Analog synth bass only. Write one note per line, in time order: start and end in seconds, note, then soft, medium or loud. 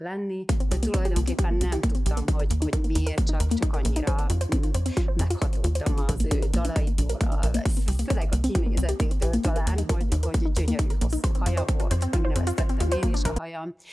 0.71 0.88 C2 medium
1.16 1.33 C2 medium
1.61 1.78 C2 medium
2.06 2.22 A#1 medium
2.51 2.67 D#2 medium
2.95 3.12 D#2 medium
3.40 3.57 D#2 medium
3.85 4.02 A#1 medium
4.30 4.46 F2 medium
4.75 4.91 F2 medium
5.19 5.36 F2 medium
5.64 5.81 D#2 medium
6.09 6.25 A#1 medium
6.54 6.70 A#1 medium
6.98 7.15 A#1 medium
7.43 7.60 A#1 medium
7.88 8.05 C2 medium
8.33 8.49 C2 medium
8.77 8.94 C2 medium
9.22 9.39 A#1 medium
9.67 9.84 D#2 medium
10.12 10.29 D#2 medium
10.57 10.73 D#2 medium
11.01 11.18 A#1 medium
11.46 11.63 F2 medium
11.91 12.08 F2 medium
12.36 12.52 F2 medium
12.81 12.97 D#2 medium
13.25 13.39 A#1 medium